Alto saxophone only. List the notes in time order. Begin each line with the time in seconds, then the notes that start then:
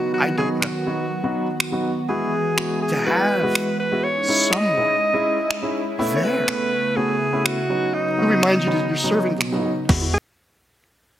Already playing: F#4
0.14 F#4
0.38 G#4
0.62 F#4
2.09 G#4
2.82 G#4
3.06 B4
3.80 B4
4.04 C#5
4.53 D#5
6.16 C#5
6.24 B4
6.97 G#4
7.45 F#4
7.94 D#4
10.14 G#4